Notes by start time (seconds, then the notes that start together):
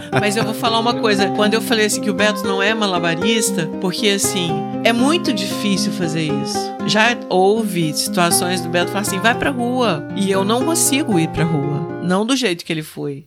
Already playing: D4
0.12 C3 G4
0.40 C4
0.66 D#4 G#4
0.92 C4
1.19 G4
1.42 G3
1.67 D#4
1.92 C4
2.17 G3 C5
2.43 C4 A#4
2.68 D#4
2.96 C4 G#4
3.21 A#4
3.47 G3
3.73 D#4
3.98 C4
4.23 C3 G#4
4.48 G#3 G4
4.73 C4
4.98 G#3 F4
5.25 D#4
5.50 C4 F4
5.76 G#3
6.03 C4 G4
6.29 G#3 G#4
6.55 C4 G4
6.79 G#3 F4
7.06 C4
7.57 G#3
7.81 C4
8.06 G#3
8.31 B2 G4
8.57 F4
8.82 D4 G#4
9.07 F3 F4
9.33 G4
9.59 F4
9.84 D4
10.09 F3
10.34 B2 B4
10.61 F4 G#4
10.86 D4
11.11 F3 G4
11.37 G#4
11.63 F4
11.89 D4